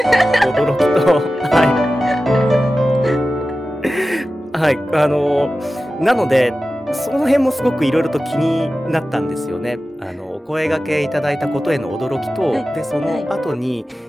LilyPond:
<<
  \new Staff \with { instrumentName = "Grand piano" } { \time 6/8 \key g \major \tempo 4. = 80 <c'' d'' fis''>8 d''16 fis''16 e''16 c''16 <fis' a' d''>4~ <fis' a' d''>16 fis''16 | <g' b' e''>8 d''8 fis''8 <a' c'' e''>8 d''8 c''8 | <d' fis' a'>4. r4. | b'16 d''16 c''16 e''16 d''16 fis''16 e''16 c''16 d''16 fis''16 g''16 e''16 |
fis''8 d''16 fis''16 e''8 d''16 e''16 fis''16 e''16 d''16 c''16 | b'16 d''16 c''16 e''16 d''16 fis''16 e''16 e''16 d''16 c''16 b'16 g'16 | a'4. r4. | b'8 c''16 e''16 d''16 fis''16 e''16 c''16 d''8 g''16 e''16 |
fis''16 e''16 d''16 fis''16 e''16 c''16 d''16 e''16 d''16 c''16 b'16 a'16 | }
  \new Staff \with { instrumentName = "Grand piano" } { \clef bass \time 6/8 \key g \major <a,, a,>4. <fis c' d'>4. | <b,, b, g b d'>4. <c, c g a c'>4. | <d, d>4. <fis a>4. | g,4. <d g b>4. |
a,4. <d c' d'>4. | <b, g b d'>4. <c e a e'>4. | <d a d'>4. r4. | g,4. <d g d'>4. |
a,4. <d c' d'>4. | }
>>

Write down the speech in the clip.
驚きと、はい。はい、あの、なので、その辺もすごくいろいろと気になったんですよね。あの、お声掛けいただいたことへの驚きと、はいで、そはいの後に、